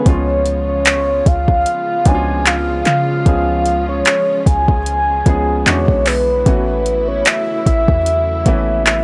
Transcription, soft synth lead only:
0.07 0.68 C#5 medium
0.69 1.28 C#5 loud
1.27 2.08 F5 loud
2.07 2.48 G#5 loud
2.47 2.86 F5 loud
2.87 3.84 F5 loud
3.89 4.43 C#5 loud
4.47 5.63 G#5 loud
5.67 6.08 C#5 loud
6.07 7.08 B4 loud
7.08 7.28 C#5 medium
7.27 7.66 E5 loud
7.67 8.83 E5 loud
8.87 9.04 E5 loud

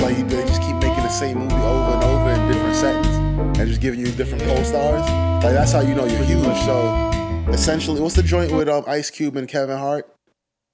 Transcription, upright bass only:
0.00 0.29 G2 medium
0.31 muted upright bass stroke soft
0.48 0.98 F2 medium
0.98 1.48 G2 medium
1.50 2.00 G1 medium
2.01 2.51 A1 medium
2.52 3.02 F1 medium
3.03 3.53 G1 medium
3.54 3.86 A1 medium
3.87 muted upright bass stroke soft
4.05 4.55 C2 medium
4.56 5.06 D2 medium
5.07 5.57 F2 medium
5.58 5.90 A#1 medium
5.92 muted upright bass stroke soft
6.09 6.41 D2 medium
6.44 muted upright bass stroke soft
6.61 7.11 A2 medium
7.12 7.29 G2 medium
7.29 7.45 E2 soft
7.45 7.62 C#2 medium
7.63 7.95 F2 medium
7.97 muted upright bass stroke soft
8.14 8.60 E2 medium

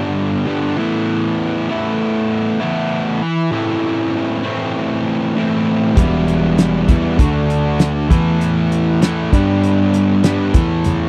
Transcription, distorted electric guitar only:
0.00 0.45 G2 medium
0.00 0.45 D3 medium
0.00 0.45 G3 medium
0.00 0.45 B3 medium
0.00 0.46 D4 medium
0.46 0.75 G2 medium
0.46 0.76 D3 medium
0.46 0.76 G3 medium
0.46 0.77 B3 medium
0.46 0.77 D4 medium
0.77 1.68 E3 medium
0.77 1.69 A3 medium
0.77 1.68 B3 medium
0.77 1.71 E4 loud
1.69 2.63 E3 medium
1.69 2.59 A3 medium
1.69 2.60 B3 medium
1.69 2.59 E4 medium
2.60 3.51 E3 medium
2.60 3.21 A3 medium
2.60 3.21 B3 medium
2.60 3.54 E4 medium
3.52 4.42 A2 medium
3.52 4.42 E3 medium
3.52 4.42 A3 medium
3.52 4.43 C4 medium
3.52 4.42 E4 loud
4.43 5.34 A2 medium
4.43 5.35 E3 medium
4.43 5.34 A3 medium
4.43 5.34 C4 medium
4.43 5.34 E4 medium
5.35 5.95 A2 medium
5.35 5.95 E3 medium
5.35 5.96 A3 medium
5.35 5.96 C4 medium
5.35 5.96 E4 medium
5.96 6.86 E3 medium
5.96 6.87 G3 medium
5.96 6.88 B3 medium
5.96 6.87 E4 loud
6.88 7.17 E3 medium
6.88 7.18 G3 medium
6.88 7.17 B3 medium
6.88 7.17 E4 medium
7.17 8.08 D3 medium
7.17 8.09 A3 medium
7.17 8.09 D4 medium
7.17 8.10 F#4 medium
8.09 9.00 E3 loud
8.09 9.00 A3 medium
8.09 9.00 E4 loud
8.09 9.01 A4 medium
8.09 9.03 B4 loud
9.01 9.31 E3 medium
9.01 9.31 A3 medium
9.01 9.31 E4 medium
9.01 9.32 A4 medium
9.01 9.34 B4 medium
9.32 10.22 G3 medium
9.32 10.25 B3 medium
9.32 10.23 D4 medium
9.32 10.24 G4 medium
9.32 10.27 B4 medium
10.24 10.53 G3 medium
10.24 10.55 B3 medium
10.24 10.54 D4 medium
10.24 10.54 G4 medium
10.24 10.57 B4 loud
10.55 11.08 E3 loud
10.55 11.08 A3 medium
10.55 11.08 E4 medium
10.55 11.08 A4 loud
10.55 11.08 B4 medium

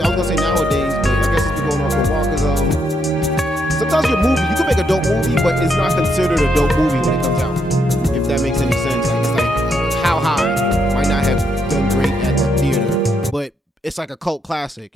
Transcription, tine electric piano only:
0.00 1.86 G3 medium
0.00 0.03 F4 medium
0.00 1.67 F4 medium
0.00 0.05 A#4 medium
0.00 0.08 C#5 medium
0.05 1.68 A#4 medium
0.05 1.69 C#5 medium
1.86 2.66 G3 loud
1.86 2.66 F4 medium
1.90 2.68 A#4 medium
1.90 2.69 F5 loud
2.67 4.99 D#3 medium
2.67 5.00 D#4 medium
2.72 5.01 G4 medium
2.72 5.02 C#5 loud
5.02 5.33 D#3 medium
5.02 5.33 D#4 medium
5.02 5.34 G4 medium
5.02 5.35 C#5 medium
5.35 6.99 F3 medium
5.35 7.00 F4 medium
5.39 7.01 G#4 medium
5.39 7.03 D#5 medium
7.00 7.99 F3 medium
7.00 8.00 F4 medium
7.05 8.01 G#4 medium
7.05 8.02 D#5 loud
8.01 10.33 A#3 loud
8.01 10.34 F4 medium
8.06 10.35 G#4 medium
8.06 10.36 C#5 loud
10.36 10.67 G3 medium
10.36 10.67 F4 medium
10.36 10.68 A#4 medium
10.36 10.68 C#5 medium
10.68 12.33 G3 medium
10.68 12.34 F4 medium
10.73 12.35 A#4 medium
10.73 12.36 C#5 medium
12.34 13.32 G3 medium
12.34 13.32 F4 medium
12.39 13.32 A#4 medium
12.39 13.32 C#5 medium

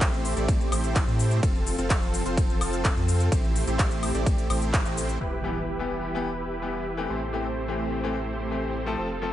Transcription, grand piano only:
5.44 5.57 E3 medium
5.44 5.57 G3 medium
5.44 5.57 B3 medium
5.44 5.57 G4 medium
5.79 6.12 E3 medium
5.79 6.12 G3 medium
5.79 6.13 B3 medium
5.79 6.13 G4 medium
6.15 6.27 E3 medium
6.15 6.28 G3 medium
6.15 6.28 B3 medium
6.15 6.28 G4 loud
6.62 6.82 E3 medium
6.62 6.82 G3 medium
6.62 6.82 B3 medium
6.62 6.83 G4 medium
6.97 7.17 E3 medium
6.97 7.18 A3 medium
6.97 7.18 C4 medium
6.97 7.18 G4 loud
7.33 7.45 E3 medium
7.33 7.46 A3 medium
7.33 7.46 C4 medium
7.33 7.46 G4 medium
7.68 8.01 E3 medium
7.68 8.01 A3 medium
7.68 8.02 C4 medium
7.68 8.02 G4 medium
8.04 8.16 E3 medium
8.04 8.17 A3 medium
8.04 8.17 C4 medium
8.04 8.17 G4 loud
8.51 8.71 E3 medium
8.51 8.71 A3 medium
8.51 8.71 C4 medium
8.51 8.72 G4 medium
8.86 9.06 F3 medium
8.86 9.07 A3 medium
8.86 9.07 C4 medium
8.86 9.07 A4 loud
9.22 9.32 F3 medium
9.22 9.32 A3 medium
9.22 9.32 C4 medium
9.22 9.32 A4 medium

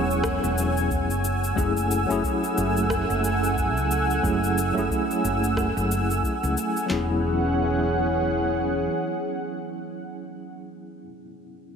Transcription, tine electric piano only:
0.00 1.25 F#3 medium
0.00 1.26 B3 medium
0.00 1.25 C#4 medium
0.00 1.25 E4 medium
0.00 1.26 G#4 medium
1.56 2.04 F#3 medium
1.56 2.04 A3 medium
1.56 2.05 C#4 medium
1.56 2.05 E4 medium
1.56 2.05 G#4 medium
2.07 4.19 F#3 medium
2.07 4.19 A3 medium
2.07 4.20 C#4 medium
2.11 4.21 E4 medium
2.11 4.21 G#4 loud
4.22 4.71 F#3 medium
4.22 4.71 A3 medium
4.22 4.72 C#4 medium
4.22 4.72 E4 medium
4.22 4.72 G#4 medium
4.74 6.85 F#3 medium
4.74 6.86 A3 medium
4.74 6.87 C#4 medium
4.78 6.88 E4 medium
4.78 6.88 G#4 medium
6.86 11.01 F#3 medium
6.86 11.01 B3 medium
6.86 11.02 C#4 medium
6.92 11.03 E4 medium
6.92 11.04 G#4 medium

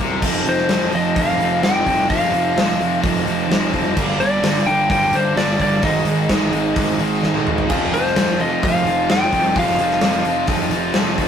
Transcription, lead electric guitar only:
0.49 0.95 C5 medium
0.95 1.18 D#5 medium
1.19 1.61 F5 loud
1.64 2.10 G5 medium
2.10 3.00 F5 loud
4.20 4.68 D5 medium
4.66 4.89 G5 loud
4.91 5.14 G5 loud
5.15 5.37 C5 medium
5.37 5.59 D5 medium
5.61 5.84 D5 medium
5.85 6.73 D#5 medium
7.94 8.41 C5 medium
8.41 8.64 D#5 medium
8.65 9.11 F5 loud
9.11 9.58 G5 loud
9.59 10.46 F5 loud

